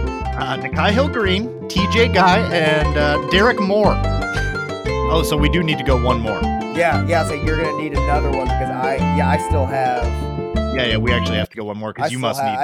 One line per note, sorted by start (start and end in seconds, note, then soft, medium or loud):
0.02 0.16 C4 soft
0.02 0.17 F4 soft
0.02 0.17 G4 medium
0.07 0.21 A4 medium
0.20 0.32 C2 medium
0.20 0.54 C3 medium
0.25 0.30 G4 medium
0.32 0.38 G4 medium
0.38 0.54 C4 soft
0.38 0.55 E4 soft
0.38 0.55 G4 soft
0.38 0.45 G4 medium
0.46 0.51 G4 soft
0.53 0.69 C4 soft
0.53 0.69 E4 soft
0.53 0.58 G4 medium
0.53 0.69 G4 soft
0.61 0.66 G4 medium
0.72 1.06 F2 medium
0.72 1.06 F3 medium
0.79 0.83 F4 medium
0.84 0.89 F4 soft
0.90 1.05 E4 soft
0.90 1.05 F4 soft
0.90 0.96 F4 soft
0.90 1.06 A4 soft
0.98 1.03 F4 soft
1.06 1.35 E4 soft
1.06 1.11 F4 soft
1.06 1.35 F4 soft
1.06 1.36 A4 soft
1.13 1.18 F4 soft
1.20 1.25 F4 soft
1.24 1.36 F2 medium
1.24 1.59 C3 medium
1.24 1.33 F4 soft
1.43 1.60 E4 soft
1.43 1.60 F4 soft
1.43 1.60 A4 soft
1.61 1.74 E4 soft
1.61 1.75 F4 soft
1.61 1.75 A4 soft
1.76 2.10 F2 medium
1.76 1.96 F3 medium
1.76 2.80 E4 medium
1.76 1.95 C5 medium
1.96 2.12 F3 soft
1.96 2.11 E4 soft
1.96 2.12 A4 medium
1.96 2.14 A#4 medium
2.13 2.41 F3 soft
2.13 2.41 E4 soft
2.13 2.41 A4 medium
2.13 2.30 A4 medium
2.30 2.42 F2 medium
2.30 2.64 C3 medium
2.30 2.48 F4 medium
2.48 2.75 F3 soft
2.48 2.64 E4 soft
2.48 2.67 G4 medium
2.48 2.64 A4 medium
2.65 2.78 E4 soft
2.65 2.78 F4 soft
2.65 2.79 A4 soft
2.65 2.81 A4 medium
2.81 3.15 D2 medium
2.81 3.15 D3 medium
2.81 3.83 F#4 loud
2.85 2.90 C5 medium
2.91 2.97 C5 medium
2.99 3.14 C4 medium
2.99 3.15 D4 soft
2.99 3.15 F#4 medium
2.99 3.05 C5 medium
3.08 3.12 C5 soft
3.14 3.43 C4 soft
3.14 3.43 D4 soft
3.14 3.43 F#4 soft
3.14 3.19 C5 medium
3.22 3.27 C5 medium
3.28 3.33 C5 medium
3.32 3.44 D2 medium
3.32 3.66 A3 medium
3.32 3.41 C5 medium
3.43 3.48 C5 medium
3.50 3.66 C4 medium
3.50 3.66 D4 soft
3.50 3.66 F#4 medium
3.50 3.56 C5 medium
3.57 3.62 C5 medium
3.67 3.80 C4 soft
3.67 3.80 D4 soft
3.67 3.80 F#4 soft
3.83 4.17 G1 loud
3.83 4.17 G3 medium
3.83 4.85 G4 medium
3.83 4.01 D5 medium
4.01 4.17 D4 soft
4.01 4.17 G4 soft
4.01 4.18 A#4 medium
4.01 4.19 E5 medium
4.18 4.46 D4 medium
4.18 4.46 G4 soft
4.18 4.46 A#4 medium
4.18 4.35 F5 loud
4.34 4.46 G1 medium
4.34 4.68 D3 medium
4.34 4.54 G5 loud
4.52 4.67 D4 soft
4.52 4.68 G4 soft
4.52 4.68 A#4 medium
4.52 4.69 F5 medium
4.68 4.82 D4 soft
4.68 4.83 G4 soft
4.68 4.83 A#4 soft
4.68 4.86 E5 medium
4.85 5.19 C2 loud
4.85 5.20 C3 medium
4.85 5.72 A4 loud
4.85 5.70 C5 loud
5.03 5.20 A#3 soft
5.03 5.19 C4 soft
5.03 5.19 E4 soft
5.20 5.49 A#3 medium
5.20 5.48 C4 soft
5.20 5.49 E4 soft
5.37 5.49 C2 medium
5.37 5.71 G3 medium
5.55 5.70 C4 soft
5.55 5.70 E4 soft
5.55 5.71 A#4 medium
5.71 5.85 C4 soft
5.71 5.86 E4 soft
5.71 5.88 G4 medium
5.71 5.86 A#4 soft
5.88 6.22 D2 medium
5.88 6.23 D3 medium
5.88 6.74 F4 medium
5.88 6.09 D5 medium
6.07 6.23 D4 soft
6.07 6.24 F4 soft
6.07 6.14 C5 medium
6.07 6.23 E5 soft
6.24 6.52 D4 medium
6.24 6.52 F4 medium
6.24 6.43 A#4 medium
6.24 6.52 E5 soft
6.40 6.52 D2 medium
6.40 6.75 A3 medium
6.40 6.59 G4 medium
6.58 6.73 D4 soft
6.58 6.74 E4 soft
6.58 6.74 F4 medium
6.58 6.76 A4 medium
6.75 6.88 D4 soft
6.75 6.91 E4 medium
6.75 6.89 E4 soft
6.75 6.89 F4 medium
6.91 7.25 G1 medium
6.91 7.26 G3 medium
6.91 7.98 D4 loud
6.91 7.00 F5 loud
7.10 7.25 F4 medium
7.10 7.26 G4 soft
7.10 7.27 A#4 medium
7.10 7.27 E5 medium
7.27 7.54 F4 medium
7.27 7.54 G4 soft
7.27 7.55 A#4 medium
7.27 7.44 D5 medium
7.42 7.54 G1 medium
7.42 7.77 D3 medium
7.47 7.62 A#4 loud
7.61 7.77 F4 soft
7.61 7.77 G4 soft
7.61 7.77 A#4 medium
7.61 7.78 C5 medium
7.78 7.91 F4 medium
7.78 7.92 G4 soft
7.78 7.92 A#4 soft
7.94 8.28 C2 loud
7.94 8.29 C3 medium
7.94 8.46 F4 loud
7.94 8.12 C5 loud
8.12 8.29 C4 medium
8.12 8.30 F4 soft
8.12 8.30 G4 medium
8.12 8.31 A#4 medium
8.30 8.43 C4 medium
8.30 8.44 F4 soft
8.30 8.44 G4 medium
8.30 8.37 A4 medium
8.40 8.47 A4 medium
8.45 8.57 C2 medium
8.45 8.81 C3 medium
8.45 8.98 E4 medium
8.45 8.80 G4 medium
8.65 8.81 C4 soft
8.65 8.81 E4 soft
8.65 8.82 G4 medium
8.82 8.95 C4 soft
8.82 8.96 E4 soft
8.82 8.96 G4 medium
8.82 9.00 A#4 medium
8.97 9.31 F2 loud
8.97 9.33 F3 medium
8.97 9.34 D4 medium
8.97 9.83 A4 medium
9.17 9.32 E4 soft
9.17 9.32 F4 soft
9.17 9.33 A4 medium
9.33 9.87 C4 medium
9.33 9.61 E4 soft
9.33 9.62 F4 soft
9.33 9.62 A4 medium
9.50 9.62 F2 medium
9.50 9.85 C3 medium
9.69 9.84 E4 soft
9.69 9.85 F4 soft
9.69 9.85 A4 soft
9.85 10.02 E4 medium
9.85 9.99 E4 soft
9.85 10.00 F4 soft
9.85 10.00 A4 soft
9.96 10.03 A#4 medium
10.01 10.36 D2 medium
10.01 10.37 D3 medium
10.01 11.07 F4 medium
10.01 10.52 A4 medium
10.21 10.36 D4 soft
10.21 10.37 F4 soft
10.21 10.37 A4 medium
10.37 10.66 D4 soft
10.37 10.66 F4 soft
10.37 10.66 A4 medium
10.54 10.77 D2 medium
10.54 10.89 A3 medium
10.54 10.83 E5 medium
10.72 10.89 D4 soft
10.72 10.90 F4 soft
10.72 10.90 A4 soft
10.85 10.90 E5 medium
10.89 11.01 A1 medium
10.89 11.04 D4 soft
10.89 11.05 F4 soft
10.89 11.05 A4 soft
10.89 10.95 D5 medium
11.07 11.41 F2 medium
11.07 11.24 F3 medium
11.07 11.45 E4 medium
11.07 11.24 C5 medium
11.25 11.42 F3 soft
11.25 11.41 C4 medium
11.25 11.42 A4 medium
11.25 11.45 D5 medium